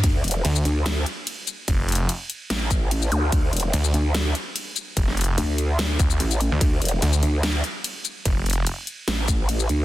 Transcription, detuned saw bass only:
X:1
M:4/4
L:1/16
Q:"Swing 16ths" 1/4=146
K:Dm
V:1 name="Detuned saw bass" clef=bass
z4 D,,2 z8 z2 | F,,,4 z12 | z4 D,,2 z8 z2 | F,,,4 z6 D,,2 z3 D,, |
z4 D,,2 z8 z2 | F,,,4 z12 |]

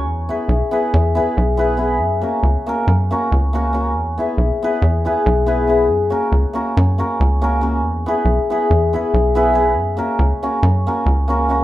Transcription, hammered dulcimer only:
X:1
M:9/8
L:1/8
Q:3/8=93
K:F#mix
V:1 name="Hammered dulcimer"
z [B,EGB] z [B,EGB] z [B,EGB] z [B,EGB] [B,EGB] | z [A,CFA] z [A,CFA] z [A,CFA] z [A,CFA] [A,CFA] | z [B,EGB] z [B,EGB] z [B,EGB] z [B,EGB] [B,EGB] | z [A,CFA] z [A,CFA] z [A,CFA] z [A,CFA] [A,CFA] |
z [B,EGB] z [B,EGB] z [B,EGB] z [B,EGB] [B,EGB] | z [A,CFA] z [A,CFA] z [A,CFA] z [A,CFA] [A,CFA] |]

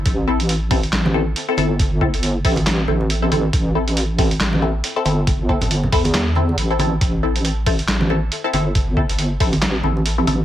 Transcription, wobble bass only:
X:1
M:4/4
L:1/8
Q:"Swing 16ths" 1/4=138
K:Am
V:1 name="Wobble bass" clef=bass
A,,,4 A,,,2 z G,,,- | G,,,3 A,,,2 A,,,2 A,,, | A,,,4 A,,,2 z G,,,- | G,,,3 E,,3 A,,,2 |
A,,,4 A,,,2 z G,,,- | G,,,3 A,,,2 A,,,2 A,,, |]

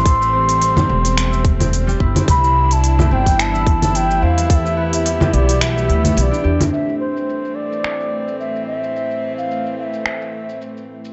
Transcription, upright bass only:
X:1
M:4/4
L:1/8
Q:"Swing 16ths" 1/4=108
K:Am
V:1 name="Upright bass" clef=bass
A,,,3 E,,,4 G,,, | C,,3 G,,,4 E,,- | E,,3 B,,,2 D,, B,,, E,, | z8 |
z8 |]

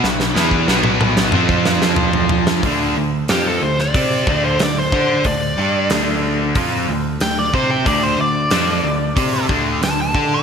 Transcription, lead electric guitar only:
X:1
M:4/4
L:1/16
Q:1/4=92
K:Ddor
V:1 name="Lead electric guitar"
z16 | z4 G A c d4 c d c3 | d4 z8 g d c g | d c d8 z2 a a2 d' |]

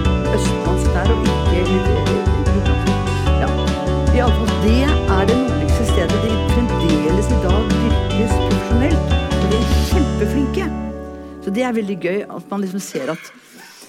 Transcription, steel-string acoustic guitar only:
X:1
M:4/4
L:1/8
Q:1/4=149
K:D
V:1 name="Steel-string acoustic guitar"
[B,,F,A,DF] [A,DF] [B,,F,A,DF] [A,DF] [F,A,DF] [A,DF] [B,,F,A,DF] [B,DF] | [G,B,DF] [B,DF] [G,B,DF] [DF] [G,B,DF] [B,DF] [G,B,DF] [B,DF] | [D,F,A,CF] [A,CF] [D,F,A,CF] [A,CF] [F,A,CF] [A,CF] [D,F,A,CF] [A,CF] | [E,B,DG] [B,DG] [E,B,DG] [B,DG] [E,B,DG] [B,DG] [E,B,DG] [B,DG] |
[B,,F,A,DF] [A,DF] [B,,F,A,DF] [A,DF] [F,A,DF] [A,DF] [B,,F,A,DF] [B,DF] | [G,B,DF] [B,DF] [G,B,DF] [B,DF] [F,A,CF] [A,CF] [D,F,A,CF] [A,CF] | [D,F,A,CF] [D,F,A,CF]6- [D,F,A,CF]- | [D,F,A,CF]8 |]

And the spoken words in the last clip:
østlandsk der, og ikke eller, eh, eh, Gudbrandsdal. Ja. I alle fall, Det er det nordligste stedet de fremdeles i dag dyrkes profesjonelt. Og de er kjempeflinke. Så det er veldig gøy at man liksom ser at